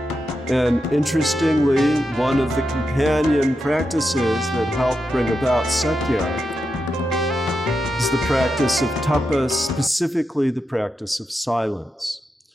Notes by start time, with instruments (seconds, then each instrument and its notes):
Already playing: upright bass D2, steel-string acoustic guitar D3 A3 C4 F4
0.10 cuban tres C4, high bongo, high conga, maracas
0.28 upright bass D#2, steel-string acoustic guitar A3 C4 F4, cuban tres A#3, high conga, maracas
0.46 muted steel-string acoustic guitar stroke, high bongo, high conga, claves, maracas
0.65 cuban tres C#4, high bongo, high conga, maracas
0.83 upright bass F2, steel-string acoustic guitar D#3 G3 C#4 G4, high bongo, low bongo, high conga, maracas
1.03 cuban tres C5, high bongo, high conga, maracas
1.19 steel-string acoustic guitar F3 G3 C4 G4, trumpet A4, high bongo, high conga, claves, maracas
1.39 cuban tres G4, high bongo, high conga, maracas
1.57 high bongo, high conga, maracas
1.76 upright bass A#1, steel-string acoustic guitar G3 C4 G4, trumpet G4, cuban tres A#4, high bongo, high conga, claves, maracas
1.95 muted steel-string acoustic guitar stroke, high bongo, high conga, maracas
2.12 cuban tres D4, trumpet F4, high conga, maracas
2.31 upright bass D2, steel-string acoustic guitar D3 G3 D4 G4, high bongo, low bongo, high conga, claves, maracas
2.49 cuban tres A3, trumpet F4, high bongo, high conga, maracas
2.69 steel-string acoustic guitar D3 A3 C4 F4, cuban tres A3, high bongo, high conga, maracas
2.87 high bongo, high conga, claves, maracas
3.06 cuban tres C4, high bongo, high conga, maracas
3.23 upright bass D#2, steel-string acoustic guitar A3 C4 F4, cuban tres A#3, high conga, maracas
3.42 muted steel-string acoustic guitar stroke, high bongo, high conga, claves, maracas
3.61 cuban tres C#4, high bongo, high conga, maracas
3.79 upright bass F2, steel-string acoustic guitar D#3 G3 C#4 G4, high bongo, low bongo, high conga, maracas
3.98 cuban tres C5, high bongo, high conga, maracas
4.16 steel-string acoustic guitar F3 G3 C4 G4, trumpet G4, high bongo, high conga, claves, maracas
4.35 cuban tres G4, high bongo, high conga, maracas
4.54 high bongo, high conga, maracas
4.71 upright bass A#1, steel-string acoustic guitar G3 C4 G4, trumpet F4, cuban tres A#4, high conga, claves, maracas
4.91 muted steel-string acoustic guitar stroke, high bongo, high conga, maracas
5.09 cuban tres D4, trumpet G4, high conga, maracas
5.27 upright bass D2, steel-string acoustic guitar D3 G3 D4 G4, high bongo, low bongo, high conga, claves, maracas
5.46 cuban tres A3, trumpet A4, high bongo, maracas
5.64 steel-string acoustic guitar D3 A3 C4 F4, cuban tres A3, high bongo, high conga, maracas
5.82 trumpet F4, high bongo, high conga, claves, maracas
6.01 cuban tres C4, high bongo, high conga, maracas
6.19 upright bass D#2, steel-string acoustic guitar A3 C4 F4, cuban tres A#3, trumpet G4, high conga, maracas
6.38 muted steel-string acoustic guitar stroke, high bongo, high conga, claves, maracas
6.50 high bongo
6.56 cuban tres C#4, high conga, maracas
6.63 high bongo
6.74 upright bass F2, steel-string acoustic guitar D#3 G3 C#4 G4, high conga, maracas
6.87 low bongo
6.92 cuban tres C5, high conga, maracas
6.99 low bongo
7.11 steel-string acoustic guitar F3 G3 C4 G4, trumpet G4, cuban tres C5, high bongo, high conga, claves, maracas
7.30 cuban tres F4, trumpet A4, high bongo, high conga
7.47 high bongo, high conga, maracas
7.66 upright bass A#1, steel-string acoustic guitar G3 C4 G4, cuban tres D4, trumpet A#4, high conga, low conga, claves, maracas
7.84 muted steel-string acoustic guitar stroke, high bongo, high conga, low conga, maracas
8.03 steel-string acoustic guitar G3 D4 G4, cuban tres G4, high bongo, high conga, maracas
8.22 upright bass D2, steel-string acoustic guitar D3 G3 D4, high bongo, low bongo, high conga, claves, maracas
8.40 cuban tres D4, high bongo, high conga, maracas
8.58 steel-string acoustic guitar D3 A3 C4 F4, cuban tres D4, trumpet G4, high bongo, high conga, maracas
8.77 cuban tres F4, trumpet F4, high bongo, high conga, claves
8.96 high bongo, high conga, maracas
9.14 upright bass D#2, steel-string acoustic guitar A3 C4 F4, cuban tres A#4, high conga, maracas
9.32 muted steel-string acoustic guitar stroke, high bongo, high conga, claves, maracas
9.50 steel-string acoustic guitar G3 C#4 G4, cuban tres D#4, high bongo, high conga
9.69 upright bass F2, steel-string acoustic guitar D#3 G3 C#4 G4, cuban tres A#4, high bongo, low bongo, high conga, maracas